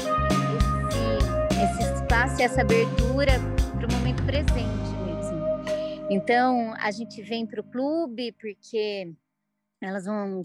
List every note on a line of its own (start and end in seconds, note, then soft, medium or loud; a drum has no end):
0.00 0.30 C#3 medium
0.00 0.31 G#3 medium
0.00 0.33 C4 medium
0.00 0.33 F4 medium
0.05 0.59 D#5 loud
0.18 0.29 C#2 medium
0.30 0.88 C#3 medium
0.30 0.55 C#3 medium
0.30 0.91 G#3 soft
0.30 0.92 C4 soft
0.30 snare loud
0.30 closed hi-hat medium
0.35 0.92 F4 medium
0.60 0.85 C#2 medium
0.60 0.95 D#5 medium
0.60 kick medium
0.60 closed hi-hat medium
0.89 1.15 G#1 medium
0.89 2.07 C#3 medium
0.89 2.11 G#3 medium
0.89 2.11 C4 medium
0.89 1.24 C#5 loud
0.89 closed hi-hat medium
0.95 2.11 F4 medium
1.20 1.44 A#1 medium
1.20 1.54 D#5 loud
1.20 kick medium
1.20 closed hi-hat medium
1.50 1.74 C2 medium
1.50 1.85 F5 loud
1.50 snare loud
1.50 closed hi-hat medium
1.80 2.04 C2 medium
1.80 2.15 C#5 medium
1.80 closed hi-hat medium
2.08 2.34 C#2 medium
2.08 3.28 C#3 medium
2.08 3.30 G#3 medium
2.08 3.31 C4 medium
2.08 kick medium
2.08 closed hi-hat medium
2.14 3.30 F4 medium
2.14 4.20 C5 loud
2.38 closed hi-hat medium
2.55 2.66 C#2 medium
2.69 2.93 C#3 medium
2.69 snare medium
2.69 closed hi-hat medium
2.98 3.22 C#2 medium
2.98 kick medium
2.98 closed hi-hat medium
3.29 3.53 G#1 medium
3.29 3.86 C#3 medium
3.29 3.87 G#3 medium
3.29 3.88 C4 medium
3.29 3.89 F4 medium
3.29 kick medium
3.29 closed hi-hat medium
3.58 kick medium
3.58 closed hi-hat medium
3.74 3.85 C2 medium
3.87 4.12 C2 medium
3.87 4.47 C#3 medium
3.87 4.50 G#3 medium
3.87 4.52 C4 medium
3.87 4.48 F4 medium
3.87 snare soft
4.05 high tom soft
4.16 4.30 G1 medium
4.16 mid tom medium
4.35 floor tom medium
4.45 7.73 G#1 medium
4.45 7.95 G#2 medium
4.45 7.98 D#3 medium
4.45 kick medium
4.45 ride medium
4.49 8.01 G3 medium
4.49 8.02 C4 medium
4.49 7.62 D#5 medium
4.55 8.05 D#4 medium
5.67 cross-stick medium